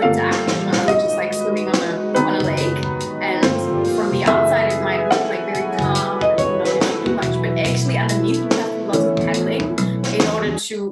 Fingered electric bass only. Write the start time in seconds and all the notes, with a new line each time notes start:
0.05 G1
0.47 A1
0.73 A#1
0.89 G#1
2.16 muted fingered electric bass stroke
2.41 F#1
3.01 G#1
3.43 G1
3.69 G1
4.11 F1
4.27 F#1
5.55 muted fingered electric bass stroke
5.80 F#1
6.39 G#1
7.23 E1
7.65 B1
8.94 muted fingered electric bass stroke
9.18 A1
9.77 B1
10.20 E2
10.46 E2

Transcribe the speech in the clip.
a duck, you know, which is like swimming on a on a lake and from the outside it might look like very calm and you know you don't do much. But actually underneath you will have to do lots of paddling in order to